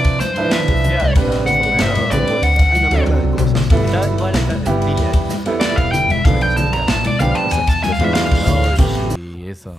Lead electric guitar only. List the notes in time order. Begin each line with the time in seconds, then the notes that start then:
Already playing: D5
0.20 C5
0.52 E5
1.46 F#5
1.82 E5
2.10 D5
2.43 F#5
5.60 D5
5.76 F5
5.92 G5
6.11 E5
6.25 F5
6.42 G5
6.56 A5
6.73 A#5
6.87 A5
7.07 D5
7.20 F5
7.35 A5
7.52 G#5
7.69 A5
7.84 G#5
7.92 F5
8.04 E5
8.14 F5